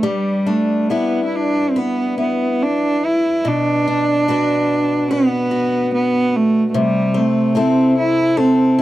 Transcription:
Already playing: D4 G4 B4
0.03 G3
0.47 A3 D4
0.90 B3 D4 E4 B4
1.25 E4
1.35 D4
1.70 C4
1.76 B3 B4
2.18 B3 E4
2.63 D4
3.05 E4
3.45 B2 D4
3.88 D4
4.28 D4 F#4 B4
5.11 B3 B4
5.51 F#4
5.94 B3
6.36 A3
6.68 A3
6.74 C3 G3
7.14 A3 C4
7.55 C4 E4 A4
7.98 E4
8.37 C4 A4

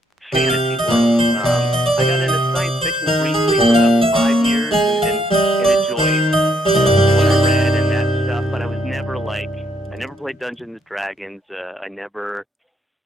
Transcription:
0.33 C3 G5
0.50 F5
0.79 D#5
0.88 A#2 D5
1.19 C5
1.44 B2 D5
1.73 D#5
1.86 D5
1.98 C3 C5
2.28 D#5
2.55 D5
2.82 C5
3.06 D#3 A#4
3.34 G#4
3.48 G4
3.58 A#2 G5
3.74 F5
4.02 E5
4.14 A#3 C#5
4.44 C5
4.71 G#3 G#5
5.02 F5
5.31 G3 D#5
5.64 D5
5.97 D#3 C5
6.33 D#5
6.65 G3 D5
6.74 C2 D#5
6.86 G2 D5
6.97 G3
7.07 C4
7.18 D#4
7.30 G4
7.43 C5

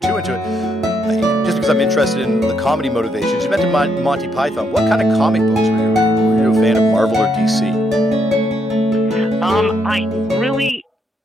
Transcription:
0.03 F#2 F#5
0.24 F#3
0.44 A3
0.63 F#4
0.83 F#3 E5
1.03 A3
1.22 C#3 D5
1.44 F#3
1.63 A3 C#5
1.83 F#4
2.03 F#3 B4
2.23 A3
2.42 F2 C#5
2.65 G#3
2.85 C#4
3.03 G#4
3.22 G#3 B4
3.40 C#4
3.57 F3 C#5
3.79 G#3
3.97 C#4
4.16 G#4
4.37 G#3
4.58 C#4
4.76 A2 E5
4.98 A3
5.19 C#4
5.39 A4
5.56 A3 G#5
5.78 C#4
5.96 E3 F#5
6.17 A3
6.38 C#4
6.56 A4
6.75 A3 E5
6.95 C#4
7.14 C#3 F#5
7.35 A3
7.53 C#4
7.73 A4
7.91 A3 D5
8.11 C#4
8.31 A3 C#5
8.51 C#4
8.70 A3
8.92 A4
9.11 A3 B4
9.31 C#4
9.50 F#2 A4
9.69 A3
9.90 C#4
10.11 A3
10.30 C#3 C#5
10.53 C#4

